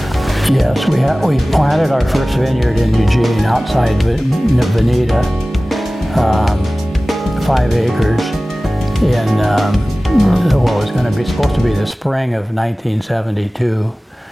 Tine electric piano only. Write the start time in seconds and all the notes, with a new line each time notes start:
0.14 D#3 G#3 C#4 F#4
0.76 D#3 G#3 C#4 F#4
1.52 D#3 G#3 C#4 F#4
2.14 D#3 G#3 C#4 D#4
2.93 D#3 G#3 C#4 F#4
3.08 A#5
3.39 G#5
3.55 F#5
3.69 D#3 G#3 C#4 F#4 D#5
4.31 D#3 G#3 C#4 F#4
5.09 D#3 G#3 C#4 F#4
5.71 G#3 C#4 D#4 E4
6.17 D#3 G#3 C#4 F#4
7.09 D#3 G#3 C#4 G#4
7.88 D#3 G#3 C#4 F#4
8.03 G#5
8.20 F#5
8.33 D#5
8.49 D#5
8.64 D#3 G#3 C#4 F#4 C#5
9.26 D#3 G#3 C#4 F#4
10.05 D#3 G#3 C#4 F#4
10.67 D#3 G#3 C#4 F#4
11.43 D#3 G#3 C#4 F#4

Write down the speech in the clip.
Yes, we ha- we planted our first vineyard in Eugene, outside Veneta, um, five acres, in um, what was going to be supposed to be the spring of 1972.